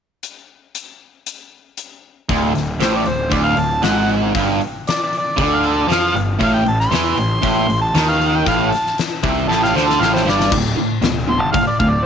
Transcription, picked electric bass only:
2.29 2.53 D1 medium
2.56 2.79 D1 medium
2.79 3.04 A1 medium
3.06 3.30 D1 medium
3.32 3.56 D1 medium
3.56 3.81 D1 medium
3.83 4.31 G#1 medium
4.35 4.59 G1 medium
5.38 5.86 D2 medium
5.88 6.13 F2 medium
6.15 6.39 G1 medium
6.41 6.65 A1 medium
6.66 6.90 A1 medium
6.91 7.16 E2 medium
7.16 7.41 A1 medium
7.43 7.67 A1 medium
7.68 7.93 A1 medium
7.94 8.43 D#2 medium
8.47 8.71 A1 medium
9.23 9.47 C2 medium
9.48 9.73 A1 medium
9.73 9.98 D2 medium
10.00 10.24 A1 medium
10.26 10.50 G1 medium
10.51 10.73 D1 medium
11.01 11.40 D1 medium
11.40 11.62 F#1 medium
11.80 12.01 D1 medium

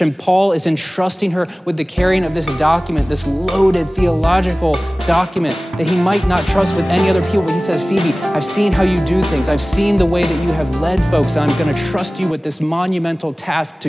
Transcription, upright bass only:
1.98 2.86 F1 medium
2.98 3.87 F1 medium
3.99 4.21 A#1 medium
4.24 5.12 C2 medium
6.23 6.45 E2 medium
6.48 7.36 F2 medium
8.73 9.61 C2 medium
9.73 9.95 C3 medium
9.98 10.86 C2 medium
10.97 11.86 A#1 medium

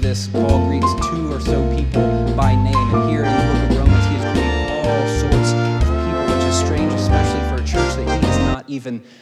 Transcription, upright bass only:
0.02 0.49 G2 medium
0.49 0.96 F2 loud
0.98 1.45 D2 loud
1.46 1.93 C2 medium
1.93 2.41 A#1 medium
2.42 2.89 G1 loud
2.90 3.37 A1 loud
3.38 3.85 A#1 medium
3.86 4.33 G2 medium
4.34 4.65 D2 medium
4.68 muted upright bass stroke soft
4.83 5.30 A2 medium
5.32 5.79 A#2 medium
5.80 6.27 D2 medium
6.28 6.75 F2 medium
6.76 7.23 G2 medium
7.25 7.71 D2 medium
7.73 8.20 C2 medium
8.22 8.55 F1 loud

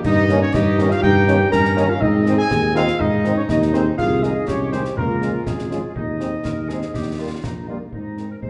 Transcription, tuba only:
0.05 0.46 G2 loud
0.54 0.95 G2 loud
1.03 1.44 G2 loud
1.52 1.93 G2 medium
2.01 2.42 G#2 loud
2.50 2.92 D#2 medium
3.00 3.41 G#2 medium
3.49 3.90 D#2 medium
3.98 4.39 C2 medium
4.48 4.89 C2 medium
4.97 5.38 C#2 medium
5.46 5.83 G#1 medium
5.96 6.37 D#2 medium
6.45 6.86 D#2 medium
6.94 7.35 D#2 medium
7.43 7.84 A#1 medium
7.93 8.34 G#2 soft
8.42 8.49 D#2 soft

